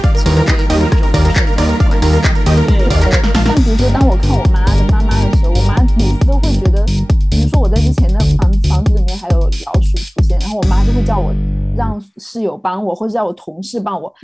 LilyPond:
<<
  \new Staff \with { instrumentName = "Supersaw synth" } { \time 4/4 \key g \minor \tempo 4 = 136 << { <d'' f''>8 r8 <g' ees''>8 <g' ees''>8 r8 <bes' d''>8 r8 <bes' d''>8 | <d'' f''>8 r8 <g' ees''>8 <g' ees''>8 r8 <d'' f''>8 r8 <f'' a''>8 | r1 | r1 |
r1 | r1 | r1 | r1 | } \\ { r16 bes'16 bes'16 bes'16 r16 bes'16 r16 bes'16 bes'16 bes'16 r16 bes'16 bes'16 bes'16 r16 bes'16 | r16 bes'16 bes'16 bes'16 r16 bes'16 r16 bes'16 bes'16 bes'16 r16 bes'16 bes'16 bes'16 r16 bes'16 | r1 | r1 |
r1 | r1 | r1 | r1 | } >> }
  \new Staff \with { instrumentName = "String section" } { \time 4/4 \key g \minor << { <f' g'>1 | a'1 | <g' bes'>1~ | <g' bes'>1 |
r1 | r1 | r1 | r1 | } \\ { <ees g bes>1~ | <ees g bes>1 | <d g bes>1~ | <d g bes>1 |
r1 | r1 | r1 | r1 | } >> }
  \new Staff \with { instrumentName = "Analog synth bass" } { \clef bass \time 4/4 \key g \minor r8 ees,8 r8 ees,8 r8 ees,8 r8 ees,8 | r8 ees,8 r8 ees,8 r8 ees,8 r8 bes,,8 | r8 g,,8 r8 g,,8 r8 g,,8 r8 g,,8 | r8 g,,8 r8 g,,8 r8 g,,8 r8 g,,8 |
r8 d,8 r8 d,8 r8 d,8 r8 d,8 | r1 | g,,2. r4 | r1 | }
  \new DrumStaff \with { instrumentName = "Drums" } \drummode { \time 4/4 <hh bd>16 hh16 <hho cymr>16 hh16 <hc hh bd>16 hh16 <hho cymr>16 hh16 <hh bd ss>16 hh16 <hho bd cymr>16 hh16 <hc hh bd>16 hh16 <hho cymr ss>16 hh16 | <hh bd>16 hh16 <hho cymr ss>16 hh16 <hc hh bd>16 hh16 <hho cymr>16 hh16 <hh bd>16 hh16 <hho bd cymr>16 <hc hh>16 <hc hh bd>16 <hh sn>16 <hho cymr sn>16 <hh sn>16 | <cymc hh bd>16 hh16 hho16 hh16 <hh bd>16 hh16 hho16 hh16 <hh bd>16 hh16 <hho bd>16 hh16 <hh bd>16 hh16 hho16 hh16 | <hh bd>16 hh16 hho16 hh16 <hh bd>16 hh16 hho16 hh16 <hh bd>16 hh16 hho16 hh16 <hh bd>16 hh16 hho16 hh16 |
<hh bd>16 hh16 hho16 hh16 <hh bd>16 hh16 hho16 hh16 <hh bd>16 hh16 <hho bd>16 hh16 <hh bd>16 hh16 hho16 hh16 | <hh bd>16 hh16 hho16 hh16 <hh bd>16 hh16 hho16 hh16 <hh bd>16 hh16 hho16 hh16 <hh bd>16 hh16 hho16 hh16 | <cymc bd>4 r4 r4 r4 | r4 r4 r4 r4 | }
>>